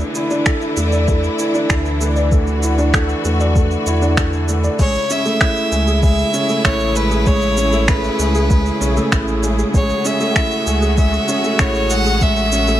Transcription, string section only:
0, 0, Header, 1, 2, 480
1, 0, Start_track
1, 0, Key_signature, 3, "major"
1, 0, Tempo, 618557
1, 1799, Time_signature, 4, 2, 24, 8
1, 9929, End_track
2, 0, Start_track
2, 0, Title_t, "String section"
2, 0, Program_c, 0, 48
2, 0, Note_on_c, 0, 50, 82
2, 0, Note_on_c, 0, 52, 71
2, 0, Note_on_c, 0, 64, 86
2, 1777, Note_off_c, 0, 64, 0
2, 1799, Note_on_c, 0, 66, 83
2, 3687, Note_off_c, 0, 52, 0
2, 3689, Note_off_c, 0, 50, 0
2, 3700, Note_off_c, 0, 66, 0
2, 3721, Note_on_c, 0, 49, 73
2, 3722, Note_on_c, 0, 68, 73
2, 3723, Note_on_c, 0, 64, 86
2, 7530, Note_off_c, 0, 64, 0
2, 7557, Note_on_c, 0, 66, 88
2, 9929, Note_off_c, 0, 49, 0
2, 9929, Note_off_c, 0, 66, 0
2, 9929, Note_off_c, 0, 68, 0
2, 9929, End_track
0, 0, End_of_file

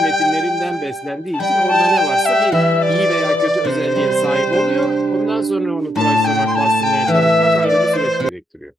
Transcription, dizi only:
0, 0, Header, 1, 2, 480
1, 0, Start_track
1, 0, Tempo, 561798
1, 1210, Time_signature, 4, 2, 24, 8
1, 2650, Tempo, 574163
1, 5050, Tempo, 562852
1, 7026, End_track
2, 0, Start_track
2, 0, Title_t, "Dizi"
2, 0, Program_c, 0, 73
2, 0, Note_on_c, 0, 79, 85
2, 968, Note_off_c, 0, 79, 0
2, 1208, Note_on_c, 0, 79, 95
2, 1446, Note_on_c, 0, 81, 105
2, 1459, Note_off_c, 0, 79, 0
2, 1685, Note_on_c, 0, 79, 100
2, 1698, Note_off_c, 0, 81, 0
2, 1926, Note_on_c, 0, 76, 95
2, 1939, Note_off_c, 0, 79, 0
2, 2157, Note_off_c, 0, 76, 0
2, 2162, Note_on_c, 0, 76, 79
2, 2396, Note_on_c, 0, 74, 89
2, 2409, Note_off_c, 0, 76, 0
2, 2880, Note_off_c, 0, 74, 0
2, 2886, Note_on_c, 0, 74, 82
2, 3122, Note_on_c, 0, 72, 81
2, 3135, Note_off_c, 0, 74, 0
2, 4570, Note_off_c, 0, 72, 0
2, 5056, Note_on_c, 0, 81, 96
2, 5299, Note_on_c, 0, 79, 100
2, 5312, Note_off_c, 0, 81, 0
2, 5468, Note_off_c, 0, 79, 0
2, 5473, Note_on_c, 0, 84, 66
2, 5546, Note_on_c, 0, 81, 93
2, 5559, Note_off_c, 0, 84, 0
2, 5785, Note_on_c, 0, 79, 93
2, 5798, Note_off_c, 0, 81, 0
2, 6021, Note_off_c, 0, 79, 0
2, 6039, Note_on_c, 0, 76, 89
2, 6474, Note_off_c, 0, 76, 0
2, 6508, Note_on_c, 0, 74, 98
2, 6750, Note_on_c, 0, 72, 87
2, 6763, Note_off_c, 0, 74, 0
2, 6980, Note_off_c, 0, 72, 0
2, 6987, Note_on_c, 0, 72, 88
2, 7026, Note_off_c, 0, 72, 0
2, 7026, End_track
0, 0, End_of_file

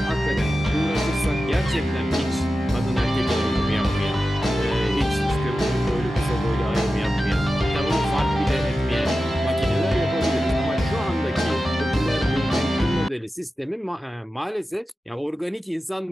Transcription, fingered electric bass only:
0, 0, Header, 1, 2, 480
1, 0, Start_track
1, 0, Tempo, 578035
1, 1275, Time_signature, 4, 2, 24, 8
1, 10863, End_track
2, 0, Start_track
2, 0, Title_t, "Fingered electric bass"
2, 0, Program_c, 0, 33
2, 75, Note_on_c, 0, 35, 73
2, 267, Note_off_c, 0, 35, 0
2, 311, Note_on_c, 0, 38, 85
2, 696, Note_off_c, 0, 38, 0
2, 788, Note_on_c, 0, 35, 89
2, 1175, Note_off_c, 0, 35, 0
2, 1272, Note_on_c, 0, 36, 81
2, 1465, Note_off_c, 0, 36, 0
2, 1509, Note_on_c, 0, 40, 80
2, 1704, Note_off_c, 0, 40, 0
2, 1747, Note_on_c, 0, 40, 90
2, 1943, Note_off_c, 0, 40, 0
2, 1991, Note_on_c, 0, 40, 79
2, 2185, Note_off_c, 0, 40, 0
2, 2232, Note_on_c, 0, 33, 82
2, 2426, Note_off_c, 0, 33, 0
2, 2473, Note_on_c, 0, 33, 87
2, 2667, Note_off_c, 0, 33, 0
2, 2716, Note_on_c, 0, 40, 93
2, 2909, Note_off_c, 0, 40, 0
2, 2957, Note_on_c, 0, 30, 75
2, 3149, Note_off_c, 0, 30, 0
2, 3195, Note_on_c, 0, 31, 80
2, 3388, Note_off_c, 0, 31, 0
2, 3437, Note_on_c, 0, 31, 83
2, 3629, Note_off_c, 0, 31, 0
2, 3677, Note_on_c, 0, 35, 88
2, 3869, Note_off_c, 0, 35, 0
2, 3916, Note_on_c, 0, 35, 77
2, 4109, Note_off_c, 0, 35, 0
2, 4159, Note_on_c, 0, 38, 90
2, 4542, Note_off_c, 0, 38, 0
2, 4632, Note_on_c, 0, 35, 86
2, 5018, Note_off_c, 0, 35, 0
2, 5118, Note_on_c, 0, 36, 86
2, 5309, Note_off_c, 0, 36, 0
2, 5354, Note_on_c, 0, 36, 85
2, 5547, Note_off_c, 0, 36, 0
2, 5594, Note_on_c, 0, 35, 87
2, 5787, Note_off_c, 0, 35, 0
2, 5838, Note_on_c, 0, 35, 78
2, 6029, Note_off_c, 0, 35, 0
2, 6077, Note_on_c, 0, 28, 86
2, 6269, Note_off_c, 0, 28, 0
2, 6316, Note_on_c, 0, 28, 89
2, 6508, Note_off_c, 0, 28, 0
2, 6555, Note_on_c, 0, 35, 92
2, 6747, Note_off_c, 0, 35, 0
2, 6796, Note_on_c, 0, 38, 78
2, 6988, Note_off_c, 0, 38, 0
2, 7036, Note_on_c, 0, 36, 81
2, 7227, Note_off_c, 0, 36, 0
2, 7274, Note_on_c, 0, 36, 81
2, 7466, Note_off_c, 0, 36, 0
2, 7516, Note_on_c, 0, 40, 86
2, 7707, Note_off_c, 0, 40, 0
2, 7759, Note_on_c, 0, 40, 82
2, 7949, Note_off_c, 0, 40, 0
2, 7997, Note_on_c, 0, 43, 92
2, 8378, Note_off_c, 0, 43, 0
2, 8480, Note_on_c, 0, 40, 91
2, 8860, Note_off_c, 0, 40, 0
2, 8952, Note_on_c, 0, 40, 80
2, 9144, Note_off_c, 0, 40, 0
2, 9200, Note_on_c, 0, 40, 76
2, 9388, Note_off_c, 0, 40, 0
2, 9433, Note_on_c, 0, 40, 83
2, 9624, Note_off_c, 0, 40, 0
2, 9674, Note_on_c, 0, 40, 81
2, 9864, Note_off_c, 0, 40, 0
2, 9910, Note_on_c, 0, 33, 88
2, 10101, Note_off_c, 0, 33, 0
2, 10152, Note_on_c, 0, 33, 91
2, 10343, Note_off_c, 0, 33, 0
2, 10392, Note_on_c, 0, 40, 96
2, 10582, Note_off_c, 0, 40, 0
2, 10630, Note_on_c, 0, 33, 82
2, 10821, Note_off_c, 0, 33, 0
2, 10863, End_track
0, 0, End_of_file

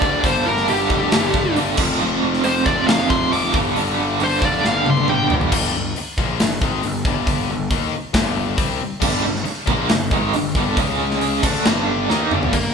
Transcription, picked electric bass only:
0, 0, Header, 1, 3, 480
1, 0, Start_track
1, 0, Key_signature, -2, "minor"
1, 0, Tempo, 438917
1, 272, Time_signature, 4, 2, 24, 8
1, 13922, End_track
2, 0, Start_track
2, 0, Title_t, "Picked electric bass"
2, 0, Program_c, 0, 34
2, 18, Note_on_c, 0, 38, 96
2, 249, Note_off_c, 0, 38, 0
2, 257, Note_on_c, 0, 31, 97
2, 489, Note_off_c, 0, 31, 0
2, 516, Note_on_c, 0, 31, 107
2, 739, Note_off_c, 0, 31, 0
2, 767, Note_on_c, 0, 31, 109
2, 978, Note_off_c, 0, 31, 0
2, 984, Note_on_c, 0, 29, 91
2, 1214, Note_off_c, 0, 29, 0
2, 1234, Note_on_c, 0, 31, 88
2, 1459, Note_off_c, 0, 31, 0
2, 1464, Note_on_c, 0, 31, 96
2, 1694, Note_off_c, 0, 31, 0
2, 1717, Note_on_c, 0, 31, 95
2, 1938, Note_off_c, 0, 31, 0
2, 1944, Note_on_c, 0, 29, 107
2, 2175, Note_off_c, 0, 29, 0
2, 2190, Note_on_c, 0, 29, 103
2, 2418, Note_off_c, 0, 29, 0
2, 2431, Note_on_c, 0, 29, 108
2, 2659, Note_off_c, 0, 29, 0
2, 2667, Note_on_c, 0, 29, 104
2, 2897, Note_off_c, 0, 29, 0
2, 2910, Note_on_c, 0, 29, 86
2, 3139, Note_off_c, 0, 29, 0
2, 3147, Note_on_c, 0, 29, 95
2, 3377, Note_off_c, 0, 29, 0
2, 3389, Note_on_c, 0, 29, 101
2, 3619, Note_off_c, 0, 29, 0
2, 3632, Note_on_c, 0, 29, 96
2, 3860, Note_off_c, 0, 29, 0
2, 3872, Note_on_c, 0, 31, 102
2, 4100, Note_off_c, 0, 31, 0
2, 4122, Note_on_c, 0, 31, 107
2, 4346, Note_off_c, 0, 31, 0
2, 4354, Note_on_c, 0, 31, 107
2, 4581, Note_off_c, 0, 31, 0
2, 4598, Note_on_c, 0, 31, 104
2, 4824, Note_off_c, 0, 31, 0
2, 4832, Note_on_c, 0, 29, 90
2, 5060, Note_off_c, 0, 29, 0
2, 5082, Note_on_c, 0, 31, 95
2, 5306, Note_off_c, 0, 31, 0
2, 5319, Note_on_c, 0, 31, 95
2, 5544, Note_off_c, 0, 31, 0
2, 5558, Note_on_c, 0, 31, 91
2, 5784, Note_off_c, 0, 31, 0
2, 5792, Note_on_c, 0, 31, 94
2, 6021, Note_off_c, 0, 31, 0
2, 6036, Note_on_c, 0, 31, 101
2, 6261, Note_off_c, 0, 31, 0
2, 6274, Note_on_c, 0, 31, 90
2, 6500, Note_off_c, 0, 31, 0
2, 6757, Note_on_c, 0, 34, 88
2, 6981, Note_off_c, 0, 34, 0
2, 7004, Note_on_c, 0, 31, 77
2, 7226, Note_off_c, 0, 31, 0
2, 7231, Note_on_c, 0, 32, 104
2, 7458, Note_off_c, 0, 32, 0
2, 7486, Note_on_c, 0, 31, 81
2, 7701, Note_off_c, 0, 31, 0
2, 7708, Note_on_c, 0, 31, 102
2, 8159, Note_off_c, 0, 31, 0
2, 8197, Note_on_c, 0, 31, 87
2, 8421, Note_off_c, 0, 31, 0
2, 8431, Note_on_c, 0, 39, 108
2, 8657, Note_off_c, 0, 39, 0
2, 8901, Note_on_c, 0, 31, 89
2, 9354, Note_off_c, 0, 31, 0
2, 9384, Note_on_c, 0, 36, 96
2, 9612, Note_off_c, 0, 36, 0
2, 9865, Note_on_c, 0, 31, 94
2, 10092, Note_off_c, 0, 31, 0
2, 10098, Note_on_c, 0, 31, 88
2, 10328, Note_off_c, 0, 31, 0
2, 10581, Note_on_c, 0, 34, 100
2, 10809, Note_off_c, 0, 34, 0
2, 10826, Note_on_c, 0, 31, 79
2, 11051, Note_off_c, 0, 31, 0
2, 11059, Note_on_c, 0, 32, 104
2, 11287, Note_off_c, 0, 32, 0
2, 11305, Note_on_c, 0, 31, 77
2, 11530, Note_off_c, 0, 31, 0
2, 11542, Note_on_c, 0, 31, 105
2, 11768, Note_off_c, 0, 31, 0
2, 11776, Note_on_c, 0, 37, 95
2, 12457, Note_off_c, 0, 37, 0
2, 12501, Note_on_c, 0, 38, 90
2, 12727, Note_off_c, 0, 38, 0
2, 12750, Note_on_c, 0, 31, 90
2, 13195, Note_off_c, 0, 31, 0
2, 13236, Note_on_c, 0, 39, 87
2, 13455, Note_off_c, 0, 39, 0
2, 13460, Note_on_c, 0, 31, 99
2, 13687, Note_off_c, 0, 31, 0
2, 13704, Note_on_c, 0, 31, 90
2, 13896, Note_off_c, 0, 31, 0
2, 13922, End_track
3, 0, Start_track
3, 0, Title_t, "Muted picked electric bass strokes"
3, 6524, Note_on_c, 9, 29, 46
3, 6634, Note_off_c, 9, 29, 0
3, 8681, Note_on_c, 9, 29, 42
3, 8790, Note_off_c, 9, 29, 0
3, 9632, Note_on_c, 9, 29, 44
3, 9741, Note_off_c, 9, 29, 0
3, 10342, Note_on_c, 9, 29, 48
3, 10452, Note_off_c, 9, 29, 0
3, 13922, End_track
0, 0, End_of_file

